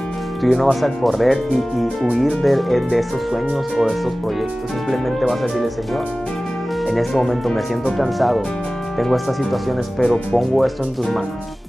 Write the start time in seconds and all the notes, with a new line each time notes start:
Already playing: F3 G4
0.12 A#3 D#4 G4, shaker
0.52 F4, shaker
0.71 C3 A#3 D#4 G4, shaker
0.92 shaker
1.11 D#4, shaker
1.30 D4 A4 C5, shaker
1.50 A#3 F4, shaker
1.70 shaker
1.90 D4 A4 C5, shaker
2.10 shaker
2.29 F3 A#4, shaker
2.50 G4, shaker
2.69 D4 A4 C5
2.89 shaker
3.09 A#3 D4 A#4 C5, shaker
3.28 shaker
3.48 shaker
3.68 D4 A#4 C5, shaker
3.88 F3, shaker
4.08 shaker
4.29 A#3 D#4 F#4 G#4
4.48 shaker
4.68 D#3 A3 D4 G4 A4, shaker
4.88 A3 D4 G4, shaker
5.09 C5
5.28 A3 D4 G4, shaker
5.48 A#2 D5, shaker
5.67 shaker
5.87 A3 D4 F4 G4
6.06 shaker
6.26 F3 A#3 D#4 G4, shaker
6.45 A#3 D#4 G4, shaker
6.67 A#4
6.86 shaker
7.05 C3 A#3 D#4 G4 C5, shaker
7.26 A4, shaker
7.45 A#3 D#4 G4
7.65 shaker
7.85 G2 F3 B3 D4 F4, shaker
8.05 shaker
8.26 A4
8.44 F3 B3 D4 G4, shaker
8.63 D3, shaker
8.83 shaker
9.03 F3 B3 D4
9.23 shaker
9.42 G2 E3 A#3 D4, shaker
9.63 shaker
9.82 shaker
10.02 E3 A#3 D4, shaker
10.22 G2, shaker
10.43 shaker
10.62 D4 A4 C5
10.82 shaker
11.02 D#3 G3 D4 F4 A#4, shaker
11.22 D#4, shaker
11.41 shaker